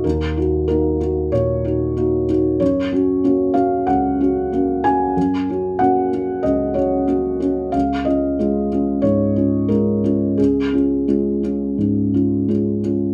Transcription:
\new Staff \with { instrumentName = "Felt piano" } { \time 4/4 \key fis \major \tempo 4 = 93 << { ais'4 ais'4 cis''4. r8 | cis''4. eis''8 fis''4. gis''8~ | gis''4 fis''4 dis''8 cis''4. | eis''8 dis''4. cis''4 ais'4 |
gis'2. r4 | } \\ { dis,8 <dis' fis'>8 <ais dis' fis'>8 <dis' fis'>8 ais,8 <dis' fis'>8 <ais dis' fis'>8 <dis' fis'>8 | fis,8 <cis' fis'>8 <ais cis' fis'>8 <cis' fis'>8 cis,8 <cis' fis'>8 <ais cis' fis'>8 <cis' fis'>8 | fis,8 <cis' fis'>8 <ais cis' fis'>8 <cis' fis'>8 cis,8 <cis' fis'>8 <ais cis' fis'>8 <cis' fis'>8 | cis,8 <cis' eis'>8 <gis cis' eis'>8 <cis' eis'>8 gis,8 <cis' eis'>8 <gis cis' eis'>8 <cis' eis'>8 |
cis,8 <cis' eis'>8 <gis cis' eis'>8 <cis' eis'>8 gis,8 <cis' eis'>8 <gis cis' eis'>8 <cis' eis'>8 | } >> }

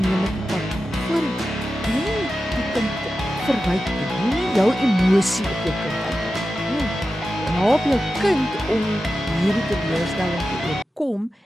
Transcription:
<<
  \new Staff \with { instrumentName = "Lead electric guitar" } { \time 4/4 \key cis \minor \tempo 4 = 133 r1 | e''4 dis''4 e''8 e''8 gis''8 fis''8~ | fis''8 e''8 gis''8 fis''2 r8 | e''4 dis''4 e''8 e''4 r8 |
gis''8. fis''8. fis''8 gis''4 r4 | e''4 dis''4 e''8 e''8 gis''8 fis''8 | }
  \new Staff \with { instrumentName = "String section" } { \time 4/4 \key cis \minor << { <cis' gis' e''>2 <b fis' b''>4 <cis' gis' e''>4 | <cis' e' gis'>1 | <b fis'>1 | <a e'>2.~ <a e'>8 <gis dis'>8~ |
<gis dis'>1 | <cis' e'>1 | } \\ { dis''2 cis''4 dis''4 | r1 | cis''1 | b'2.~ b'8 gis'8~ |
gis'1~ | gis'1 | } >> }
  \new Staff \with { instrumentName = "Distorted electric guitar" } { \clef bass \time 4/4 \key cis \minor <a, e a>8 <cis, gis,>8 <gis, dis gis>8 <cis, gis,>8 <b, fis b>4 <cis, gis, cis>4 | <cis, gis, cis>8 <cis, gis, cis>8 <cis, gis, cis>8 <cis, gis, cis>8 <cis, gis, cis>8 <cis, gis, cis>8 <cis, gis, cis>8 <cis, gis, cis>8 | <b, fis b>8 <b, fis b>8 <b, fis b>8 <b, fis b>8 <b, fis b>8 <b, fis b>8 <b, fis b>8 <b, fis b>8 | <a, e a>8 <a, e a>8 <a, e a>8 <a, e a>8 <a, e a>8 <a, e a>8 <a, e a>8 <gis, dis gis>8 |
<gis, dis gis>8 <gis, dis gis>8 <gis, dis gis>8 <gis, dis gis>8 <gis, dis gis>8 <gis, dis gis>8 <gis, dis gis>8 <gis, dis gis>8 | <cis, gis, cis>8 <cis, gis, cis>8 <cis, gis, cis>8 <cis, gis, cis>8 <cis, gis, cis>8 <cis, gis, cis>8 <cis, gis, cis>8 <cis, gis, cis>8 | }
  \new Staff \with { instrumentName = "Distorted electric guitar" } { \clef bass \time 4/4 \key cis \minor <a, e a>8 <cis, gis,>8 <gis, dis gis>8 <cis, gis,>8 <b, fis b>4 <cis, gis, cis>4 | <cis, gis, cis>8 <cis, gis, cis>8 <cis, gis, cis>8 <cis, gis, cis>8 <cis, gis, cis>8 <cis, gis, cis>8 <cis, gis, cis>8 <cis, gis, cis>8 | <b, fis b>8 <b, fis b>8 <b, fis b>8 <b, fis b>8 <b, fis b>8 <b, fis b>8 <b, fis b>8 <b, fis b>8 | <a, e a>8 <a, e a>8 <a, e a>8 <a, e a>8 <a, e a>8 <a, e a>8 <a, e a>8 <gis, dis gis>8 |
<gis, dis gis>8 <gis, dis gis>8 <gis, dis gis>8 <gis, dis gis>8 <gis, dis gis>8 <gis, dis gis>8 <gis, dis gis>8 <gis, dis gis>8 | <cis, gis, cis>8 <cis, gis, cis>8 <cis, gis, cis>8 <cis, gis, cis>8 <cis, gis, cis>8 <cis, gis, cis>8 <cis, gis, cis>8 <cis, gis, cis>8 | }
  \new Staff \with { instrumentName = "Picked electric bass" } { \clef bass \time 4/4 \key cis \minor a,,8 cis,,8 gis,,8 cis,,8 b,,4 cis,,4 | cis,,8 cis,,8 cis,,8 cis,,8 cis,,8 cis,,8 cis,,8 ais,,8 | b,,8 b,,8 b,,8 b,,8 b,,4 b,,8 b,,8 | a,,8 a,,8 a,,8 a,,8 a,,8 a,,8 fis,,8 gis,,8 |
gis,,8 gis,,8 gis,,8 gis,,8 gis,,4 gis,,8 gis,,8 | cis,,8 cis,,8 cis,,8 cis,,8 cis,,8 cis,,8 cis,,8 cis,,8 | }
  \new DrumStaff \with { instrumentName = "Drums" } \drummode { \time 4/4 <bd cymr>8 <bd cymr>8 <cymr sn>8 <bd cymr>8 <bd cymr>8 cymr8 <cymr sn>8 cymr8 | <cymc bd>8 <cymc bd>8 cymc8 <cymc bd>8 <cymc sn>8 cymc8 <cymc bd>8 cymc8 | <cymc bd>8 <cymc bd>8 cymc8 <cymc bd>8 <cymc sn>8 cymc8 <cymc bd>8 cymc8 | <cymc bd>8 <cymc bd>8 cymc8 <cymc bd>8 <cymc sn>8 cymc8 <cymc bd>8 <cymc bd>8 |
cymc8 <cymc bd>8 cymc8 <cymc bd>8 <cymc sn>8 cymc8 <cymc bd>8 cymc8 | <cymc bd>8 <cymc bd>8 cymc8 <cymc bd>8 <cymc sn>8 cymc8 <cymc bd>8 cymc8 | }
>>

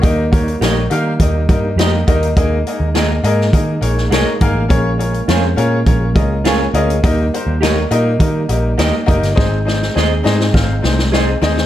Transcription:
<<
  \new Staff \with { instrumentName = "Clean electric guitar" } { \time 4/4 \key ees \mixolydian \tempo 4 = 103 r4 <g' bes' ees''>16 r4. r16 <g' bes' ees''>16 r8. | r4 <aes' bes' ees''>16 r4. r16 <aes' bes' ees''>16 r8. | r4 <f' aes' des''>16 r4. r16 <f' aes' des''>16 r8. | r4 <g' bes' ees''>16 r4. r16 <g' bes' ees''>16 r8. |
r4 <aes' c'' ees''>16 r4. r16 <aes' c'' ees''>16 r8. | }
  \new Staff \with { instrumentName = "Upright piano" } { \time 4/4 \key ees \mixolydian <bes ees' g' bes' ees''>8 <bes ees' g' bes' des''>8 <bes ees' g' bes' des''>8 <bes ees' g' bes' f''>8 <bes ees' g' bes' ees''>8 <bes ees' g' bes' ees''>8 <bes ees' g' bes' ees''>8 <bes ees' g' bes' ees''>8 | <bes ees' aes' bes' ees''>8 <bes ees' aes' bes' ees''>8 <bes ees' aes' bes' ees''>8 <bes ees' aes' bes' ees''>8 <bes ees' aes' bes' ees''>8 <bes ees' aes' bes' des''>8 <bes ees' aes' bes' des''>8 <bes ees' aes' bes' f''>8 | <des' f' aes' bes' des''>8 <des' f' aes' bes' des''>8 <des' f' aes' bes' c''>8 <des' f' aes' bes' des''>8 <des' f' aes' bes' des''>8 <des' f' aes' bes' ees'' bes''>8 <des' f' aes' bes' des'' aes''>8 <des' f' aes' bes' ees'' f''>8 | <bes ees' g' bes' ees''>8 <bes ees' g' bes' c''>8 <bes ees' g' bes' des''>8 <bes ees' g' bes' ees''>8 <bes ees' g' bes' ees''>8 <bes ees' g' bes' ees''>8 <bes ees' g' bes' ees''>8 <bes ees' g' bes' ees''>8 |
<c' ees' aes' c'' ees''>8 <c' ees' aes' c'' ees''>8 <c' ees' aes' c'' ees''>8 <c' ees' aes' c'' ees''>8 <c' ees' aes' c'' f''>8 <c' ees' aes' c'' ees''>8 <c' ees' aes' c'' ees''>8 <c' ees' aes' c'' ees''>8 | }
  \new Staff \with { instrumentName = "Tonewheel organ" } { \time 4/4 \key ees \mixolydian ees'1~ | ees'1 | des'1 | ees'1~ |
ees'1 | }
  \new Staff \with { instrumentName = "Tonewheel organ" } { \clef bass \time 4/4 \key ees \mixolydian << { bes1 | bes1~ | bes1~ | bes1 |
c'1 | } \\ { g1 | aes1~ | aes1 | g1 |
aes1 | } >> }
  \new Staff \with { instrumentName = "Picked electric bass" } { \clef bass \time 4/4 \key ees \mixolydian ees,4 bes,,8 ees8 ees,8 g,8 f,8 ees,8 | ees,8 r16 ees,8. aes,8 ees8 bes,,8 c,16 r16 aes,,16 a,,16 | bes,,4 f,8 bes,8 bes,,8 des,4 d,8 | ees,8 r16 ees,8. bes,8 ees8 bes,,8 ees,16 r16 ges,,16 g,,16 |
aes,,4 ees,8 aes,8 aes,,8 c,4 ees,8 | }
  \new DrumStaff \with { instrumentName = "Drums" } \drummode { \time 4/4 <hh bd>8 <hh bd>16 hh16 <hh sn>8 hh8 <hh bd>8 <hh bd>8 <hh sn>8 <hh bd>16 hh16 | <hh bd>8 hh8 <hh sn>8 hh16 sn16 <hh bd>8 hh16 sn16 <hh sn>8 <hh bd>8 | <hh bd>8 hh16 hh16 <hh sn>8 hh8 <hh bd>8 <hh bd>8 <hh sn>8 hh16 hh16 | <hh bd>8 hh8 <hh sn>8 hh8 <hh bd>8 hh8 <hh sn>8 <hh bd>16 <hh sn>16 |
<bd sn>8 sn16 sn16 sn8 sn16 sn16 <bd sn>8 sn16 sn16 sn8 sn16 sn16 | }
>>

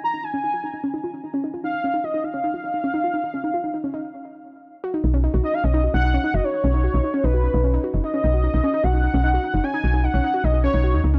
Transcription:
<<
  \new Staff \with { instrumentName = "Soft synth lead" } { \time 4/4 \key b \lydian \tempo 4 = 150 ais''8 gis''2 r4. | eis''4 dis''8 eis''2~ eis''8~ | eis''2. r4 | r4. dis''16 eis''16 dis''8. fis''4 dis''16 |
cis''2 b'4. r8 | dis''2 fis''2 | gis''4 fis''4 dis''8 cis''4 r8 | }
  \new Staff \with { instrumentName = "Synth pluck" } { \time 4/4 \key b \lydian eis'16 dis'16 dis'16 cis'16 dis'16 eis'16 dis'16 dis'16 cis'16 dis'16 eis'16 dis'16 dis'16 cis'16 dis'16 eis'16 | dis'16 dis'16 cis'16 dis'16 eis'16 dis'16 dis'16 cis'16 dis'16 eis'16 dis'16 dis'16 cis'16 dis'16 eis'16 dis'16 | dis'16 cis'16 dis'16 eis'16 dis'16 dis'16 cis'16 dis'16 r2 | fis'16 dis'16 dis'16 cis'16 dis'16 fis'16 dis'16 dis'16 cis'16 dis'16 fis'16 dis'16 dis'16 cis'16 dis'16 fis'16 |
dis'16 dis'16 cis'16 dis'16 fis'16 dis'16 dis'16 cis'16 dis'16 fis'16 dis'16 dis'16 cis'16 dis'16 fis'16 dis'16 | dis'16 cis'16 dis'16 fis'16 dis'16 dis'16 cis'16 dis'16 fis'16 dis'16 dis'16 cis'16 dis'16 fis'16 dis'16 dis'16 | cis'16 dis'16 fis'16 dis'16 dis'16 cis'16 dis'16 fis'16 dis'16 dis'16 cis'16 dis'16 fis'16 dis'16 dis'16 cis'16 | }
  \new Staff \with { instrumentName = "FM bass" } { \clef bass \time 4/4 \key b \lydian r1 | r1 | r1 | r8 b,,8 r16 b,,16 r8 b,,8 r16 b,,8 r8 fis,,16 |
r8 b,,8 r16 b,,16 r8 b,,8 r16 b,,8 r8 fis,,16 | r8 b,,8 r16 b,,16 r8 b,,8 r16 b,,8 r8 fis,,16 | r8 b,,8 r16 b,,16 r8 b,,8 r16 b,,8 dis,16 cis,8 | }
>>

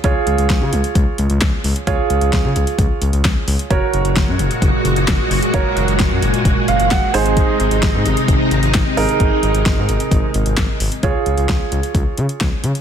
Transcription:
<<
  \new Staff \with { instrumentName = "Grand piano" } { \time 4/4 \key des \major \tempo 4 = 131 << { r1 | r1 | r1 | r2 r8 f''8 ges''8 aes''8 |
r1 | r1 | r1 | } \\ { <f' aes' des''>1 | <f' aes' des''>1 | <ges' bes' des''>1 | <ges' bes' des''>2.~ <ges' bes' des''>8 <ees' aes' c''>8~ |
<ees' aes' c''>2.~ <ees' aes' c''>8 <ees' aes' bes'>8~ | <ees' aes' bes'>2.~ <ees' aes' bes'>8 r8 | <f' aes' des''>1 | } >> }
  \new Staff \with { instrumentName = "String machine" } { \clef bass \time 4/4 \key des \major << { r1 | r1 | <bes, ges'>1~ | <bes, ges'>2.~ <bes, ges'>8 <c ees'>8~ |
<c ees'>1~ | <c ees'>1 | r1 | } \\ { r1 | r1 | aes1~ | aes1~ |
aes1~ | aes1 | r1 | } >> }
  \new Staff \with { instrumentName = "Analog synth bass" } { \clef bass \time 4/4 \key des \major des,16 r16 des,16 des,16 des,16 des16 des,16 r16 des,16 r16 des,16 des,16 des,16 r16 des,16 r16 | des,16 r16 des,16 des,16 des,16 des16 des,16 r16 des,16 r16 des,16 des,16 des,16 r16 des,16 r16 | ges,,16 r16 ges,,16 ges,,16 ges,,16 ges,16 ges,,16 r16 ges,,16 r16 ges,,16 ges,,16 ges,,16 r16 ges,,16 r16 | ges,,16 r16 ges,,16 ges,,16 ges,,16 ges,16 ges,,16 r16 ges,,16 r16 ges,,16 ges,,16 ges,,16 r16 aes,,8~ |
aes,,16 r16 aes,,16 aes,,16 aes,,16 aes,16 aes,,16 r16 aes,,16 r16 aes,,16 aes,,16 aes,,16 r16 aes,,16 r16 | aes,,16 r16 aes,,16 aes,,16 aes,,16 aes,16 aes,,16 r16 aes,,16 r16 aes,,16 aes,,16 aes,,16 r16 aes,,16 r16 | des,16 r16 des,16 des,16 des,16 r16 des,16 r16 des,16 r16 des16 r16 des,16 r16 des16 r16 | }
  \new DrumStaff \with { instrumentName = "Drums" } \drummode { \time 4/4 <hh bd>8 hh16 hh16 <hh bd sn>8 hh16 hh16 <hh bd>8 hh16 hh16 <hc hh bd sn>8 hho16 hh16 | <hh bd>8 hh16 hh16 <hh bd sn>8 hh16 hh16 <hh bd>8 hh16 hh16 <hc hh bd sn>8 hho16 hh16 | <hh bd>8 hh16 hh16 <hh bd sn>8 hh16 hh16 <hh bd>8 hh16 hh16 <hc hh bd sn>8 hho16 hh16 | <hh bd>8 hh16 hh16 <hh bd sn>8 hh16 hh16 <hh bd>8 hh16 hh16 <hc hh bd sn>8 hho16 hh16 |
<hh bd>8 hh16 hh16 <hh bd sn>8 hh16 hh16 <hh bd>8 hh16 hh16 <hc hh bd sn>8 hho16 hh16 | <hh bd>8 hh16 hh16 <hh bd sn>8 hh16 hh16 <hh bd>8 hh16 hh16 <hc hh bd sn>8 hho16 hh16 | <hh bd>8 hh16 hh16 <hh bd sn>8 hh16 hh16 <hh bd>8 hh16 hh16 <hh bd sn>8 hh16 hh16 | }
>>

